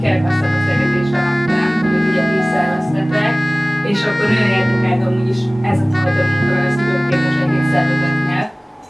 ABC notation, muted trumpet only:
X:1
M:4/4
L:1/16
Q:"Swing 16ths" 1/4=85
K:C#dor
V:1 name="Muted trumpet"
z F G4 ^E2 F2 G6 | z F G4 A6 z4 | z F G4 ^E2 F2 G6 |]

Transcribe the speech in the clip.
kerekasztal beszélgetésre mentem, amit ugye ti szerveztetek, és akkor nagyon érdekelt amúgy is ez a fajta munka, meg az, hogy önkéntesek egy szervezetnél.